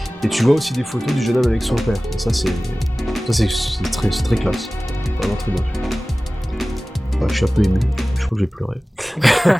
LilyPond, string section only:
\new Staff \with { instrumentName = "String section" } { \clef bass \time 4/4 \key d \phrygian \tempo 4 = 174 << { <f g'>1 | fis'1~ | fis'1~ | fis'1~ |
fis'2.~ fis'8 bes8~ | bes1 | } \\ { <ees g>1 | <ees c'>1~ | <ees c'>1~ | <ees c'>1~ |
<ees c'>1~ | <ees c'>1 | } >> }